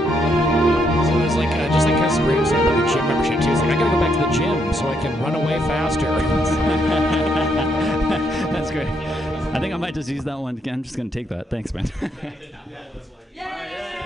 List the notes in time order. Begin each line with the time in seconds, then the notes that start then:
Already playing: A#5
0.05 D#2 D#3 F4 G#4 D5 A#5
0.25 D4 A#4 F5 G#5
0.45 D#2 D#4 G#4 D5 A#5
0.66 D4 A#4 F5 G#5
0.87 D#2 D#3 G#4 D5 A#5
1.08 G#3 A#4 F5 G#5
1.28 D#2 A#3 G#4 D5 A#5
1.48 D4 A#4 F5 G#5
1.68 D#2 D#3 D#4 G4 D#5 A#5
1.89 D#4 A#4 G5
2.09 D#2 F4 G4 D#5 A#5
2.24 G4
2.30 D#4 A#4 G5
2.38 G#4
2.51 D#2 G3 G4 A#4 D#5 A#5
2.72 D#4 F4 A#4 G5
2.93 D#2 F4 G4 D#5 A#5
3.16 D#4 A#4 G5
3.37 D#2 D#3 F4 G#4 D5 A#5
3.60 D4 A#4 F5 G#5
3.82 D#2 D#4 G#4 D5 A#5
4.05 D4 A#4 F5 G#5
4.27 D#2 D#3 G#4 D5 A#5
4.51 G#3 A#4 F5 G#5
4.74 D#2 A#3 G#4 D5 A#5
5.00 D4 A#4 F5 G#5
5.24 D#2 D#3 D#4 A#4 D#5 G5
5.32 G3
5.39 D#4
5.46 A#4
5.53 D#5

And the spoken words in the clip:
So it's like uh, just like kind of Sabrina was saying about the gym membership too. It's like I gotta go back to the gym so I can run away faster. That's great. I think I might just use that one. I'm just gonna take that. Thanks, man.